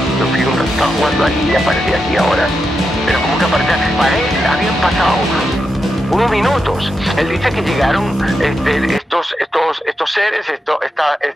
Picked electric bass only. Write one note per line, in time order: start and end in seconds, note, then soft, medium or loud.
0.06 0.25 C2 loud
0.38 0.47 C2 medium
0.52 0.61 C2 medium
0.67 0.77 D1 medium
0.82 0.92 A1 medium
0.96 1.06 D1 medium
1.12 1.22 C2 loud
1.27 1.37 D1 loud
1.43 1.52 D1 medium
1.57 1.67 D1 loud
1.73 1.83 D1 medium
1.88 1.97 D1 loud
2.03 2.12 D1 medium
2.17 2.27 D1 loud
2.34 2.43 D1 loud
2.49 2.58 A1 loud
2.64 2.73 D1 medium
2.78 2.88 D1 medium
2.94 3.04 D2 medium
3.09 3.19 D1 loud
3.24 3.34 A1 medium
3.39 3.49 D1 loud
3.55 3.65 C2 loud
3.70 3.80 D1 loud
3.85 3.95 D1 medium
4.01 4.10 D1 medium
4.16 4.25 D1 loud
4.31 4.40 D1 loud
4.45 4.55 D1 medium
4.61 4.71 D1 loud
4.77 4.86 D1 medium
4.92 5.01 A1 medium
5.06 5.16 D1 medium
5.21 5.38 D1 medium
5.37 5.46 C2 medium
5.52 5.65 C2 medium
5.66 5.80 C2 medium
5.82 5.96 C2 medium
5.98 6.11 C2 medium
6.13 6.26 C2 medium
6.28 6.42 C2 medium
6.43 6.57 F#1 medium
6.59 6.72 G1 medium
6.74 7.00 G1 medium
7.05 7.18 G1 medium
7.21 7.34 E2 medium
7.36 7.49 G1 medium
7.51 7.64 G1 medium
7.65 7.79 B1 medium
7.81 7.94 C2 medium
7.95 8.09 C2 medium
8.11 8.25 C2 medium
8.27 8.40 C2 medium
8.43 8.56 C2 medium
8.58 8.71 C2 medium
8.73 8.86 C2 medium
8.89 8.98 C2 medium